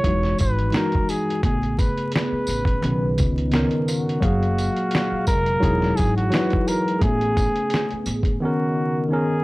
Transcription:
0.00 0.61 E3 medium
0.00 1.40 G#3 medium
0.00 1.41 D#4 medium
0.00 1.41 F#4 medium
0.00 0.35 C#5 loud
0.04 0.33 E1 loud
0.04 0.11 F#3 medium
0.04 0.62 D#4 medium
0.04 0.63 F#4 medium
0.04 kick medium
0.04 closed hi-hat medium
0.11 0.65 G#3 medium
0.23 snare soft
0.38 0.68 G#1 medium
0.38 0.76 B4 loud
0.38 kick medium
0.38 closed hi-hat medium
0.38 tambourine medium
0.59 closed hi-hat soft
0.71 1.27 E3 medium
0.71 1.28 G#3 medium
0.71 1.29 D#4 medium
0.71 1.11 A#4 medium
0.71 snare loud
0.71 closed hi-hat medium
0.75 1.30 F#4 medium
0.92 kick medium
0.92 closed hi-hat soft
1.09 1.44 G#4 medium
1.09 closed hi-hat medium
1.09 tambourine medium
1.30 closed hi-hat soft
1.42 1.88 A1 medium
1.42 4.19 C#3 medium
1.42 2.50 C#3 medium
1.42 2.50 A3 medium
1.42 2.81 B3 medium
1.42 2.51 B3 medium
1.42 2.81 G#4 medium
1.42 1.80 G#4 medium
1.42 kick loud
1.42 closed hi-hat medium
1.47 2.52 G#4 medium
1.63 closed hi-hat soft
1.79 2.13 B4 medium
1.79 kick medium
1.79 closed hi-hat medium
1.79 tambourine soft
1.98 closed hi-hat soft
2.12 3.14 B4 medium
2.12 snare loud
2.12 closed hi-hat medium
2.32 muted upright bass stroke soft
2.47 2.76 A1 medium
2.47 closed hi-hat medium
2.47 tambourine medium
2.65 kick medium
2.65 closed hi-hat soft
2.81 3.20 B1 loud
2.81 3.40 D#3 medium
2.81 4.21 B3 medium
2.81 3.40 B3 medium
2.81 3.41 C#4 medium
2.81 4.20 D#4 medium
2.81 closed hi-hat medium
2.86 3.42 B4 medium
3.18 3.64 C#2 medium
3.18 kick medium
3.18 closed hi-hat medium
3.18 tambourine medium
3.38 closed hi-hat soft
3.51 3.59 C#3 medium
3.51 4.08 B3 medium
3.51 4.08 C#4 medium
3.51 snare loud
3.51 closed hi-hat medium
3.55 4.10 D#3 medium
3.55 4.09 A#4 loud
3.71 closed hi-hat soft
3.88 5.23 F#4 medium
3.88 closed hi-hat medium
3.88 tambourine medium
4.09 closed hi-hat soft
4.20 4.67 F#1 loud
4.20 5.60 A#2 medium
4.20 5.28 F#3 medium
4.20 6.98 G#3 medium
4.20 5.28 A#3 medium
4.20 5.60 F5 medium
4.20 5.29 F5 medium
4.20 kick loud
4.20 closed hi-hat medium
4.25 5.30 G#4 loud
4.43 closed hi-hat soft
4.58 closed hi-hat medium
4.58 tambourine soft
4.76 closed hi-hat soft
4.91 snare loud
4.91 closed hi-hat medium
5.12 muted upright bass stroke soft
5.27 5.56 F1 medium
5.27 5.98 A#4 loud
5.27 kick medium
5.27 closed hi-hat medium
5.27 tambourine medium
5.46 closed hi-hat soft
5.60 5.91 E1 loud
5.60 6.99 E3 medium
5.60 6.18 F#3 loud
5.60 6.19 D#4 medium
5.60 6.20 E4 medium
5.60 7.00 F#4 medium
5.60 kick medium
5.60 closed hi-hat medium
5.64 6.20 G#4 loud
5.82 snare soft
5.96 6.27 G#1 medium
5.96 6.15 G#4 loud
5.96 kick medium
5.96 closed hi-hat medium
5.96 tambourine medium
6.16 6.69 F#4 loud
6.16 closed hi-hat soft
6.30 6.86 F#3 medium
6.30 6.87 D#4 medium
6.30 6.88 E4 medium
6.30 snare loud
6.30 closed hi-hat medium
6.35 6.88 B4 loud
6.50 kick medium
6.50 closed hi-hat soft
6.68 7.02 A#4 medium
6.68 closed hi-hat medium
6.68 tambourine medium
6.88 closed hi-hat soft
6.99 7.46 A1 loud
6.99 8.39 C#3 medium
6.99 8.39 B3 medium
6.99 8.08 B3 medium
6.99 8.08 C#4 medium
6.99 8.07 G#4 medium
6.99 8.39 G#4 medium
6.99 kick loud
6.99 closed hi-hat medium
7.03 8.09 A3 medium
7.03 8.12 G#4 loud
7.21 closed hi-hat soft
7.37 kick medium
7.37 closed hi-hat medium
7.37 tambourine soft
7.56 closed hi-hat soft
7.70 snare loud
7.70 closed hi-hat medium
7.90 muted upright bass stroke soft
7.90 closed hi-hat soft
8.06 8.35 A1 medium
8.06 closed hi-hat medium
8.06 tambourine medium
8.23 kick medium
8.23 closed hi-hat soft
8.40 9.44 C#3 medium
8.40 8.98 D#3 loud
8.40 8.99 B3 medium
8.40 9.00 C#4 medium
8.40 9.44 D#4 medium
8.40 9.07 F#4 medium
8.40 9.44 A#4 medium
8.45 9.00 A#4 loud
9.09 9.44 D#3 medium
9.09 9.44 B3 medium
9.09 9.44 C#4 medium
9.09 9.44 G#4 medium
9.13 9.44 A#4 loud

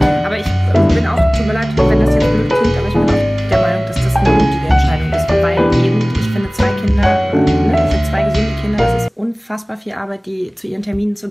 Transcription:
0.01 0.44 E2 medium
0.01 0.86 D5 medium
0.01 0.77 F#5 loud
0.01 kick soft
0.01 ride medium
0.46 0.88 F#2 medium
0.46 kick soft
0.46 hi-hat pedal soft
0.46 ride medium
0.74 0.88 D3 medium
0.74 0.88 G3 medium
0.74 0.88 B3 medium
0.74 0.88 E4 medium
0.74 1.16 E5 medium
0.74 ride soft
0.89 1.32 E2 medium
0.89 kick soft
0.89 snare soft
0.89 ride medium
1.17 1.59 E5 loud
1.17 kick medium
1.33 1.76 D2 medium
1.33 kick soft
1.33 hi-hat pedal soft
1.33 ride medium
1.62 ride soft
1.77 2.20 B1 medium
1.77 2.45 D3 medium
1.77 2.45 A3 medium
1.77 2.45 B3 medium
1.77 2.46 F#4 medium
1.77 2.61 A4 medium
1.77 2.08 C#5 medium
1.77 kick soft
1.77 ride medium
2.08 2.21 D5 medium
2.20 2.48 A1 medium
2.20 2.49 B4 medium
2.20 kick soft
2.20 hi-hat pedal medium
2.20 ride medium
2.50 2.94 G#4 medium
2.50 3.05 B4 loud
2.50 muted upright bass stroke soft
2.50 ride soft
2.64 3.07 E1 medium
2.64 kick soft
2.64 ride medium
2.94 3.07 E3 medium
2.94 3.08 B3 medium
2.94 3.08 D4 medium
2.94 3.08 G#4 medium
3.08 3.51 G#1 medium
3.08 3.50 D5 medium
3.08 kick soft
3.08 hi-hat pedal medium
3.08 ride medium
3.38 ride soft
3.52 3.95 A1 medium
3.52 4.37 C#5 medium
3.52 4.12 E5 loud
3.52 kick soft
3.52 ride medium
3.96 4.39 B1 medium
3.96 kick soft
3.96 hi-hat pedal medium
3.96 ride medium
4.16 4.25 G5 medium
4.25 4.39 E3 medium
4.25 4.40 A3 medium
4.25 4.40 C#4 medium
4.25 4.40 G#4 medium
4.25 4.71 G#5 loud
4.25 ride soft
4.39 4.83 C#2 medium
4.39 kick soft
4.39 ride medium
4.69 5.15 F#5 loud
4.69 kick medium
4.69 crash medium
4.83 5.26 D#2 medium
4.83 hi-hat pedal soft
5.12 5.26 E5 medium
5.12 ride soft
5.28 5.71 E2 medium
5.28 5.57 G4 medium
5.28 5.59 D5 medium
5.28 kick soft
5.28 ride medium
5.57 6.13 E3 medium
5.57 6.13 B3 medium
5.57 6.13 D4 medium
5.57 6.56 G4 medium
5.57 6.55 B4 loud
5.71 6.14 B2 medium
5.71 kick soft
5.71 hi-hat pedal medium
5.71 ride medium
6.01 ride soft
6.15 6.43 A2 medium
6.15 kick soft
6.15 ride medium
6.44 muted upright bass stroke soft
6.59 7.02 G2 medium
6.59 7.05 B4 medium
6.59 kick soft
6.59 snare soft
6.59 hi-hat pedal medium
6.59 ride medium
6.88 kick medium
6.88 ride soft
7.03 7.45 F#2 medium
7.03 7.88 C#5 medium
7.03 7.78 F#5 medium
7.03 kick soft
7.03 ride medium
7.33 7.88 D3 medium
7.33 7.88 A3 medium
7.33 7.88 C#4 medium
7.33 7.89 F#4 medium
7.47 7.89 E2 medium
7.47 kick soft
7.47 hi-hat pedal medium
7.47 ride medium
7.73 8.15 E5 medium
7.73 ride soft
7.91 8.33 D2 medium
7.91 kick soft
7.91 ride medium
8.17 8.59 E5 medium
8.34 8.77 C#2 medium
8.34 kick soft
8.34 hi-hat pedal medium
8.34 ride medium
8.78 9.08 A#1 medium
8.78 9.08 A#4 medium
8.78 9.08 F5 medium
8.78 kick soft
8.78 ride medium

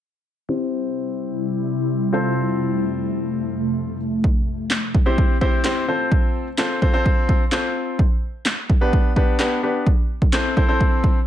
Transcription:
0.49 4.20 C3 medium
0.49 2.12 G3 medium
0.49 2.10 C4 medium
0.49 2.10 E4 medium
0.49 2.12 E4 medium
0.49 2.10 G4 medium
0.49 2.10 C5 medium
2.12 4.22 F2 medium
2.12 4.22 A3 medium
2.12 3.97 C4 medium
2.12 3.97 F4 medium
2.12 3.97 A4 medium
2.12 3.97 C5 medium
4.24 kick loud
4.70 snare medium
4.70 clap loud
4.95 kick medium
5.06 5.35 C4 medium
5.06 5.35 E4 medium
5.06 5.35 G4 medium
5.06 5.35 C5 medium
5.18 kick medium
5.41 5.61 C4 medium
5.41 5.61 E4 medium
5.41 5.61 G4 medium
5.41 5.61 C5 loud
5.41 kick medium
5.64 5.84 C4 medium
5.64 5.84 E4 medium
5.64 5.84 G4 medium
5.64 5.84 C5 loud
5.64 snare medium
5.64 clap loud
5.88 6.47 C4 medium
5.88 6.47 F4 medium
5.88 6.47 A4 medium
5.88 6.47 C5 medium
6.12 kick loud
6.58 6.78 C4 medium
6.58 6.78 F4 medium
6.58 6.78 A4 medium
6.58 6.78 C5 medium
6.58 snare medium
6.58 clap loud
6.82 6.92 C4 medium
6.82 6.92 F4 medium
6.82 6.92 A4 medium
6.82 6.92 C5 loud
6.82 kick medium
6.93 7.42 C4 medium
6.93 7.42 F4 medium
6.93 7.42 A4 medium
6.93 7.43 C5 loud
7.06 kick medium
7.29 kick loud
7.52 7.99 C4 medium
7.52 7.99 F4 medium
7.52 7.99 A4 medium
7.52 7.99 C5 medium
7.52 snare medium
7.52 clap loud
7.99 kick loud
8.45 snare medium
8.45 clap loud
8.70 kick medium
8.81 9.10 B3 medium
8.81 9.10 D4 medium
8.81 9.10 G4 medium
8.81 9.11 B4 medium
8.93 kick medium
9.16 9.36 B3 medium
9.16 9.36 D4 medium
9.16 9.36 G4 medium
9.16 9.36 B4 loud
9.16 kick medium
9.39 9.59 B3 medium
9.39 9.59 D4 medium
9.39 9.59 G4 medium
9.39 9.59 B4 medium
9.39 snare medium
9.39 clap loud
9.63 9.86 B3 medium
9.63 9.87 D4 medium
9.63 9.87 G4 medium
9.63 9.87 B4 medium
9.87 kick loud
10.22 kick medium
10.33 10.53 C4 medium
10.33 10.53 E4 medium
10.33 10.53 A4 medium
10.33 10.53 C5 medium
10.33 snare medium
10.33 clap loud
10.57 10.66 C4 medium
10.57 10.67 E4 medium
10.57 10.67 A4 medium
10.57 10.67 C5 loud
10.57 kick medium
10.68 11.17 C4 medium
10.68 11.17 E4 medium
10.68 11.17 A4 medium
10.68 11.18 C5 loud
10.81 kick medium
11.04 kick medium

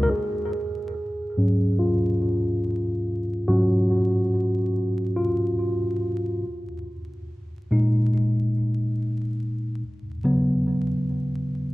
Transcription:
0.00 0.12 G#3 medium
0.00 0.12 D#4 medium
0.00 0.12 F#4 medium
0.00 0.03 A#4 medium
0.00 0.12 A#4 medium
0.00 0.11 D#5 loud
0.11 1.84 G#4 loud
1.37 3.47 G#2 soft
1.37 3.48 F#3 soft
1.37 3.49 C#4 medium
1.79 3.53 F4 medium
3.48 4.07 G#2 medium
3.48 4.07 F#3 soft
3.48 4.08 C#4 medium
3.48 5.22 F#4 medium
5.16 6.39 F4 medium
7.71 9.78 A#2 soft
7.71 9.78 G#3 soft
7.71 9.79 D#4 medium
10.24 11.73 C#3 medium
10.24 11.73 F#3 soft
10.24 11.73 B3 medium

